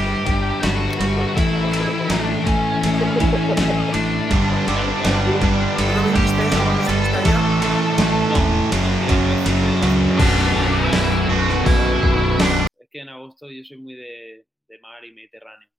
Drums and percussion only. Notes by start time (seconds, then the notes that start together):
0.26 kick, ride
0.63 snare, ride
1.01 ride
1.37 kick, ride
1.73 ride
2.10 snare, ride
2.47 kick, ride
2.83 ride
3.20 kick, ride
3.57 snare, ride
3.94 ride
4.31 kick, ride
4.68 ride
5.05 snare, ride
5.41 kick, ride
5.78 ride
6.15 kick, ride
6.52 snare, ride
6.89 ride
7.25 kick, ride
7.62 ride
7.98 snare, ride
8.35 kick, ride
8.72 ride
9.09 kick, ride
9.46 ride
9.83 ride
10.19 kick, open hi-hat, crash
10.93 snare, open hi-hat
11.49 snare
11.66 kick, open hi-hat
12.03 kick
12.39 snare, open hi-hat